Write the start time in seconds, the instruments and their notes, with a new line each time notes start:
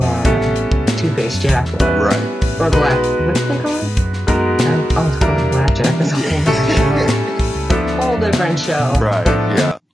Already playing: fingered electric bass F2, grand piano F3 A3 C4 E4 A4
0.24 fingered electric bass A1, grand piano G3 B3 C#4 E4 A4, kick, closed hi-hat
0.41 snare
0.56 closed hi-hat
0.71 fingered electric bass C#2, kick
0.87 fingered electric bass A2, snare, closed hi-hat
1.03 snare
1.18 snare, open hi-hat
1.34 fingered electric bass F#2
1.49 fingered electric bass E2, kick, closed hi-hat
1.65 snare
1.80 fingered electric bass E2, grand piano G3 B3 C#4 E4 B4, kick, closed hi-hat
2.10 fingered electric bass A2, snare, closed hi-hat
2.41 fingered electric bass A1, kick, open hi-hat
2.57 fingered electric bass A1
2.72 fingered electric bass B1, grand piano G#3 B3 D#4 F#4 B4, kick, closed hi-hat
2.89 snare
3.04 closed hi-hat
3.19 fingered electric bass D#2
3.34 fingered electric bass B2, snare, closed hi-hat
3.52 snare
3.66 snare, open hi-hat
3.82 fingered electric bass G#2
3.97 fingered electric bass F#2, kick, closed hi-hat
4.13 snare
4.27 fingered electric bass F#2, grand piano G#3 B3 D#4 F#4 A#4, kick, closed hi-hat
4.59 fingered electric bass B2, snare, closed hi-hat
4.90 fingered electric bass B1, kick, open hi-hat
5.06 fingered electric bass C#2
5.21 fingered electric bass E2, grand piano G3 A#3 D4 E4 A#4, kick, closed hi-hat
5.37 snare
5.52 closed hi-hat
5.68 fingered electric bass G2, kick
5.84 fingered electric bass E3, snare, closed hi-hat
6.00 snare
6.15 open hi-hat
6.30 fingered electric bass E2
6.46 fingered electric bass A1, grand piano G3 A3 C#4 E4 A4, closed hi-hat
6.62 snare
6.77 fingered electric bass A1, grand piano G3 A3 C#4 E4 A4, kick, closed hi-hat
7.08 fingered electric bass A2, snare, closed hi-hat
7.39 fingered electric bass A1, kick, open hi-hat
7.55 fingered electric bass C#2
7.70 fingered electric bass D2, grand piano F3 B3 D4 E4 A4, kick, closed hi-hat
7.87 snare
8.01 closed hi-hat
8.17 fingered electric bass F2
8.33 fingered electric bass D3, snare, closed hi-hat
8.49 snare
8.64 open hi-hat
8.79 fingered electric bass B2
8.95 fingered electric bass A2, kick, closed hi-hat
9.11 snare
9.25 fingered electric bass A2, grand piano F3 B3 D4 E4 A4, kick, closed hi-hat
9.57 fingered electric bass D3, snare, closed hi-hat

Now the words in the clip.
uh, Two-Face Jack was. Right. Or Black, what did they call him? I almost call him Blackjack. That's a whole other show. Whole different show. right. Yeah.